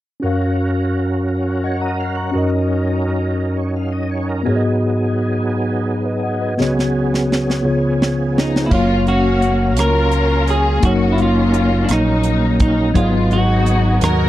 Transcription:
0.20 tine electric piano F#2 C#4 F#4, tonewheel organ F#3 C#4 F#4 A#4
0.24 tine electric piano A#4 F5
1.64 tonewheel organ C#5, tine electric piano D#5 F#5
1.81 tonewheel organ D#5, tine electric piano F#5 A#5
1.99 tonewheel organ F5
2.16 tonewheel organ F#5, tine electric piano A#5 C#6
2.32 tine electric piano F#2 C#4 F#4 A#4, tonewheel organ F#3 C#4 D#4 A#4
2.38 tine electric piano D#5
3.40 tonewheel organ A#4
3.57 tonewheel organ C#5
3.76 tonewheel organ F5
3.92 tonewheel organ D#5
4.11 tonewheel organ C#5
4.29 tonewheel organ A#4
4.43 tine electric piano G#2 B3 F#4, tonewheel organ F#3 B3 D#4 G#4
4.48 tine electric piano G#4 C#5
4.56 tine electric piano D#5
6.05 tine electric piano B4 D#5
6.23 tine electric piano D#5 F#5
6.42 tine electric piano B4 D#5
6.58 tine electric piano C#2 C#3 B3 F#4 G#4 C#5, tonewheel organ F#3 B3 C#4 G#4, snare
6.79 snare
7.14 snare
7.32 snare
7.50 snare
7.62 tine electric piano C#2 C#3 B3 F4 G#4 C#5, tonewheel organ F3 B3 C#4 G#4
8.02 snare
8.38 string section D#4, clean electric guitar D#4, snare
8.56 snare
8.66 tine electric piano A#3 F5, clean electric guitar E4
8.71 fingered electric bass F#1, tonewheel organ F#3 C#4 A#4 F5, tine electric piano F#3 C#5, string section A#3 C#4 F4, clean electric guitar F4, kick, crash
9.07 string section A#3 C#4 F#4, clean electric guitar F#4, closed hi-hat
9.42 closed hi-hat
9.77 fingered electric bass C#2, string section C#4 F4 A#4, clean electric guitar A#4, cross-stick, closed hi-hat
10.12 closed hi-hat
10.47 string section G#4, clean electric guitar G#4, closed hi-hat
10.80 fingered electric bass F#1, tonewheel organ F#3 C#4 D#4 A#4, tine electric piano A#3 D#4, kick, closed hi-hat
10.85 tine electric piano F#3 C#5, string section A#3 C#4 F#4, clean electric guitar F#4
11.12 clean electric guitar E4
11.18 string section A#3 C#4 F4, closed hi-hat
11.22 clean electric guitar F4
11.54 closed hi-hat
11.84 clean electric guitar D4
11.89 fingered electric bass A#1, string section A#3 D#4, clean electric guitar D#4, cross-stick, closed hi-hat
12.23 closed hi-hat
12.60 clean electric guitar D#4, string section D#4, kick, closed hi-hat
12.92 fingered electric bass G#1, tine electric piano G#2 F#3 B3 G#4, tonewheel organ F#3 B3 D#4 G#4, kick, closed hi-hat
12.97 string section B3 F4, clean electric guitar F4, tine electric piano D5
13.05 tine electric piano D#5
13.31 clean electric guitar F#4, string section F#4, closed hi-hat
13.35 string section B3 D#4
13.66 closed hi-hat
14.01 fingered electric bass D#2, string section D#4 F#4 A#4, clean electric guitar A#4, cross-stick, closed hi-hat

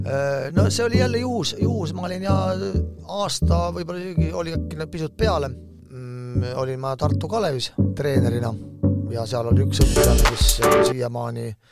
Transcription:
0.56 synth stab G3 D4 F#4 A4 B4 C#5
0.94 synth stab G3 D4 F#4 A4 B4 C#5
1.61 synth stab G3 D4 F#4 A4 B4 C#5
2.29 synth stab G3 D4 F#4 A4 B4 C#5
2.74 synth stab E3 F#4 G4 A4 B4 D5
3.42 synth stab E3 F#4 G4 A4 B4 D5
3.50 synth stab E3 F#4 G4 A4 B4 D5
4.17 synth stab E3 F#4 G4 A4 B4 D5
4.54 synth stab E3 F#4 G4 A4 B4 D5
5.22 synth stab E3 F#4 G4 A4 B4 D5
6.35 synth stab G3 D4 F#4 A4 B4 C#5
7.03 synth stab G3 D4 F#4 A4 B4 C#5
7.11 synth stab G3 D4 F#4 A4 B4 C#5
7.78 synth stab G3 D4 F#4 A4 B4 C#5
8.15 synth stab G3 D4 F#4 A4 B4 C#5
8.83 synth stab G3 D4 F#4 A4 B4 C#5
9.51 synth stab G3 D4 F#4 A4 B4 C#5
9.81 detuned saw bass E1, kick, crash, shaker
9.96 synth stab F#4 G4 A4 D5, closed hi-hat
10.04 detuned saw bass B1, open hi-hat, shaker
10.18 detuned saw bass E1, closed hi-hat, shaker
10.26 clap, shaker
10.41 kick, closed hi-hat
10.49 open hi-hat, shaker
10.63 synth stab F#4 G4 A4 D5, cross-stick, clap, closed hi-hat, shaker
10.71 synth stab F#4 G4 A4 D5, shaker
10.86 closed hi-hat

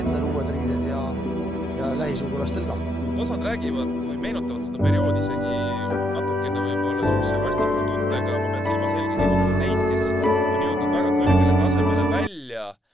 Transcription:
0.05 cello section E2, grand piano E2 E5, viola section G3, violin section E4 B4
0.64 grand piano B2
1.25 grand piano B3 E4 G4
1.84 grand piano B3
2.41 grand piano E2
3.02 grand piano B2
3.63 grand piano B3 E4 G4
4.22 grand piano B3
4.79 double bass section G1, grand piano G2, cello section G2, bassoon G3, french horn section B3 D4, clarinet E4, oboe B4, flute section B5
5.35 grand piano B3, clarinet D4
5.90 viola section G3, bassoon B3, violin section D4 B4, clarinet G4, grand piano G4 B4 G5, oboe G4, flute section B5
6.48 grand piano D4
7.02 double bass section G1, grand piano G2 C5 A5, cello section G2, french horn section A3 E4, bassoon A3, clarinet F#4, flute section C6
7.58 grand piano A3 E5 C6
8.12 viola section A3, violin section C4 A4, clarinet E4, oboe A4, grand piano A4, flute section A5
8.65 grand piano E4 D5 B5, clarinet E4
9.17 double bass section F#1, grand piano F#2 D5 A5, cello section F#2, bassoon A3, french horn section A3 D4, clarinet F#4, oboe A4
9.71 grand piano A3
10.22 bassoon F#3, viola section A3, violin section D4 A4, clarinet D4, grand piano A4 D5 B5, oboe D5, flute section A5
10.76 grand piano D4, flute section F#5
11.27 double bass section F#1, grand piano F#2 D5 A5, cello section F#2, french horn section A3 D4, oboe D5, flute section F#5
11.80 grand piano A3, flute section B5

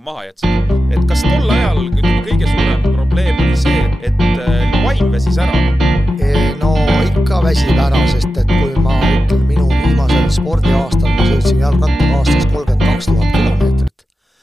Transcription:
0.43 fingered electric bass G1, clean electric guitar F3 A#3 D4
0.58 muted clean electric guitar stroke
0.69 fingered electric bass C2, clean electric guitar G3, muted clean electric guitar stroke
0.96 clean electric guitar F3, muted clean electric guitar stroke
1.10 clean electric guitar A#3 D4
1.23 fingered electric bass C2, clean electric guitar E3 F3 A#3 D4
1.38 muted clean electric guitar stroke
1.49 clean electric guitar A#2 F3 A#3 D4
1.65 fingered electric bass G1, muted clean electric guitar stroke
1.77 clean electric guitar F3, muted clean electric guitar stroke
1.92 fingered electric bass G1
2.03 clean electric guitar F3 A#3 D4
2.18 muted clean electric guitar stroke
2.31 fingered electric bass G1, clean electric guitar E3, muted clean electric guitar stroke
2.45 clean electric guitar A#3 D4
2.57 fingered electric bass G1, clean electric guitar F3 A#3 D4, muted clean electric guitar stroke
2.73 muted clean electric guitar stroke
2.84 fingered electric bass C2, clean electric guitar G3, muted clean electric guitar stroke
3.11 clean electric guitar F3, muted clean electric guitar stroke
3.26 clean electric guitar A#3 D4
3.38 fingered electric bass C2, clean electric guitar E3 F3 A#3 D4
3.53 muted clean electric guitar stroke
3.65 clean electric guitar D3 F3 A#3 D4
3.80 fingered electric bass G1, muted clean electric guitar stroke
3.93 muted clean electric guitar stroke
4.07 fingered electric bass G1
4.19 clean electric guitar F3 A#3 D4
4.34 muted clean electric guitar stroke
4.47 fingered electric bass G1, clean electric guitar E3, muted clean electric guitar stroke
4.60 clean electric guitar A#3 D4
4.73 fingered electric bass G1, clean electric guitar F3 A#3 D4
4.88 muted clean electric guitar stroke
4.99 fingered electric bass C2, clean electric guitar G3, muted clean electric guitar stroke
5.27 clean electric guitar F3, muted clean electric guitar stroke
5.41 clean electric guitar A#3 D4
5.53 fingered electric bass C2, clean electric guitar E3 F3 A#3 D4
5.68 muted clean electric guitar stroke
5.80 clean electric guitar D3 F3 A#3 D4
5.95 fingered electric bass G1, muted clean electric guitar stroke
6.08 clean electric guitar F3, muted clean electric guitar stroke
6.22 fingered electric bass G1
6.34 clean electric guitar F3 A#3 D4
6.49 muted clean electric guitar stroke
6.61 fingered electric bass G1, clean electric guitar E3, muted clean electric guitar stroke
6.75 clean electric guitar A#3 D4
6.87 fingered electric bass G1, clean electric guitar F3 A#3 D4
7.02 muted clean electric guitar stroke
7.14 fingered electric bass C2, clean electric guitar G3, muted clean electric guitar stroke
7.41 clean electric guitar F3, muted clean electric guitar stroke
7.56 clean electric guitar A#3 D4
7.68 fingered electric bass C2, clean electric guitar E3 F3 A#3 D4
7.82 muted clean electric guitar stroke
7.94 clean electric guitar D3 F3 A#3 D4
8.09 fingered electric bass G1, muted clean electric guitar stroke
8.22 clean electric guitar F3, muted clean electric guitar stroke
8.38 fingered electric bass G1
8.49 clean electric guitar F3 A#3 D4
8.63 muted clean electric guitar stroke
8.75 fingered electric bass G1, clean electric guitar E3, muted clean electric guitar stroke
8.89 clean electric guitar A#3 D4
9.01 fingered electric bass G1, clean electric guitar F3 A#3 D4
9.17 muted clean electric guitar stroke
9.29 fingered electric bass C2, clean electric guitar G3, muted clean electric guitar stroke
9.56 clean electric guitar F3, muted clean electric guitar stroke
9.70 clean electric guitar A#3 D4
9.84 fingered electric bass C2, clean electric guitar E3 A#3
9.98 muted clean electric guitar stroke
10.09 clean electric guitar D3 F3 A#3 D4
10.24 fingered electric bass G1, muted clean electric guitar stroke
10.37 clean electric guitar F3, muted clean electric guitar stroke
10.53 fingered electric bass G1
10.63 clean electric guitar F3 A#3 D4
10.79 muted clean electric guitar stroke
10.91 fingered electric bass G1, clean electric guitar E3, muted clean electric guitar stroke
11.05 clean electric guitar A#3 D4
11.18 fingered electric bass G1, clean electric guitar F3 A#3, muted clean electric guitar stroke
11.33 muted clean electric guitar stroke
11.45 fingered electric bass C2, clean electric guitar G3, muted clean electric guitar stroke
11.72 clean electric guitar F3, muted clean electric guitar stroke
11.87 clean electric guitar A#3 D4
12.00 fingered electric bass C2, clean electric guitar E3 A#3 D4
12.14 muted clean electric guitar stroke
12.26 clean electric guitar D3 F3 A#3 D4
12.41 fingered electric bass G1, muted clean electric guitar stroke
12.53 muted clean electric guitar stroke
12.67 fingered electric bass G1
12.80 clean electric guitar F3 A#3 D4
12.94 muted clean electric guitar stroke
13.07 fingered electric bass G1, clean electric guitar E3, muted clean electric guitar stroke
13.21 clean electric guitar D4, muted clean electric guitar stroke
13.34 fingered electric bass G1, clean electric guitar F3 A#3 D4
13.48 muted clean electric guitar stroke
13.61 fingered electric bass C2, clean electric guitar G3, muted clean electric guitar stroke

